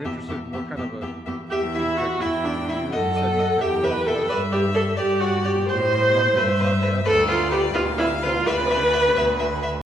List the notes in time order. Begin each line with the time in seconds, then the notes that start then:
0.05 E2 B3 G4 E5
0.28 E2 B3 G4 E5
0.53 E2 B3 G4 E5
0.77 E2 B3 G4 E5
1.01 E2 B3 G4 E5
1.26 E2 B3 G4 E5
1.50 E2 G4 E5
1.74 E4 E5
1.97 F#4 E5
2.20 E2 E4 E5 G5
2.45 D4 E5
2.69 E4 E5
2.92 F#2 A4 D#5 F#5
3.16 D#5
3.39 D#5
3.61 E2 G4 E5 G5
3.84 B4 E5
4.07 A4 E5
4.29 G2 B4 D5 E5
4.52 G4 D5
4.74 A4 D5
4.96 G2 G4 D5
5.20 F#4 D5
5.44 G4 D5
5.68 A2 C5
5.91 C5
6.14 C5
6.36 G2 B4 E5
6.59 B4
6.82 B4
7.05 D2 A4 B4 D5
7.27 F4 B4
7.51 G4 B4
7.74 D2 F4 B4 F5
7.98 E4 B4
8.22 F4 B4
8.46 D2 B4 D5 E5
8.70 E5
8.93 E5
9.15 D2 B4 E5
9.39 E5
9.63 E5